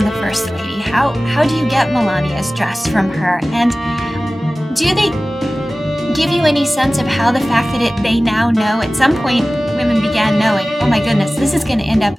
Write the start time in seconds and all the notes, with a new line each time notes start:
Already playing: A3
0.00 G3 C4 F4 C5, kick, closed hi-hat
0.15 A1
0.30 closed hi-hat
0.43 F2
0.58 A3, closed hi-hat
0.73 muted fretless electric bass stroke
0.85 A#1 G3 A#3 C4 F4 A4, kick, closed hi-hat
1.14 A#2 C4, kick, closed hi-hat
1.43 A#1 G3 C4 F4 G4, snare, closed hi-hat
1.71 D4, closed hi-hat
1.86 A#1
1.99 G3 C4 F4 A4, snare, closed hi-hat
2.14 D2
2.29 C4, closed hi-hat
2.42 A#2
2.57 A#3, closed hi-hat
2.71 muted fretless electric bass stroke
2.85 D#2 F3 A#3 C#4 D#4 G4, kick, closed hi-hat
3.14 D#3, snare, closed hi-hat
3.42 D#2 F3 A#3 D#4 F4, snare, closed hi-hat
3.70 kick, closed hi-hat
3.85 D#2
3.98 F3 A#3 D#4 A4, kick, closed hi-hat
4.14 G2
4.27 closed hi-hat
4.42 D#3
4.55 A3, closed hi-hat
4.71 muted fretless electric bass stroke
4.83 G#1 F3 A#3 D#4 G4, kick, closed hi-hat, high conga
4.99 low conga
5.12 G#2 C4, kick, closed hi-hat
5.41 G#1 F3 A#3 D#4 G4, snare, closed hi-hat
5.56 high conga
5.69 D4, closed hi-hat, low conga
5.85 G#1
5.98 F3 A#3 D#4 F4, closed hi-hat, low conga
6.13 C2
6.26 F4, closed hi-hat, high conga
6.40 G#2, low conga
6.55 D4, closed hi-hat, low conga
6.69 muted fretless electric bass stroke, low conga
6.83 G1 F3 A#3 C#4 D#4 G4, kick, closed hi-hat, high conga
7.12 G2, snare, closed hi-hat
7.40 G1 F3 A#3 D#4 F4, snare, closed hi-hat
7.53 high conga
7.67 kick, closed hi-hat, low conga
7.83 G1
7.97 F3 A#3 D#4 G4, kick, closed hi-hat
8.11 B1
8.25 closed hi-hat, high conga
8.39 G2, low conga
8.55 A3, closed hi-hat, low conga
8.68 muted fretless electric bass stroke, low conga
8.82 C2 F3 A#3 D#4 G4, kick, closed hi-hat, high conga
8.97 low conga
9.11 C3 A#3, kick, snare, closed hi-hat
9.26 C4
9.38 C2 D#3 F3 A#3 D4 A4, snare, closed hi-hat
9.54 high conga
9.67 closed hi-hat, low conga
9.82 C2
9.96 D#3 F3 A#3 A#4, muted fretless electric bass stroke, closed hi-hat, low conga
10.10 D#2
10.24 closed hi-hat, high conga
10.38 C3, low conga
10.53 closed hi-hat, low conga
10.66 muted fretless electric bass stroke, low conga
10.80 D2 D#3 A3 C4 F#4, kick, closed hi-hat, high conga, low conga
10.96 low conga
11.09 D3, closed hi-hat, low conga
11.37 D2 D#3 A3 C4 F#4, snare, closed hi-hat
11.52 high conga
11.65 kick, snare, closed hi-hat, low conga
11.79 D2, low conga
11.94 A3 C4 D#4 F#4, kick, closed hi-hat, low conga
12.08 F#2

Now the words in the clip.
the first lady? How how do you get Melania's dress from her? And do they give you any sense of how the fact that it they now know at some point women began knowing, oh my goodness, this is going to end up